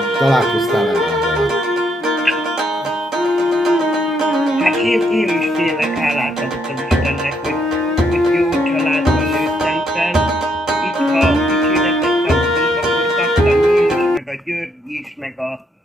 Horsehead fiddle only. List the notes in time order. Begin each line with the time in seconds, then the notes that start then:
Already playing: A#4
0.43 F4
0.69 G#4
0.98 A#4
1.37 G#4
1.50 F4
2.04 D#4
3.13 F4
3.68 D#4
4.21 C#4
4.61 D#4
4.74 F4
5.29 D#4
5.82 A#3
7.47 D#4
7.99 F4
8.53 C#4
9.06 D#4
10.96 C#4
11.23 D#4
12.04 F4
12.32 A#4
12.85 A#4
13.39 G#4
13.92 F4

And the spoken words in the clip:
Találkoztál-e már vele? Hát én, én is tényleg hálát adok az Istennek, hogy, hogy jó családban nőttem fel. Itt, ha dicséretet kaptunk, akkor kaptam én is, meg a György is, meg a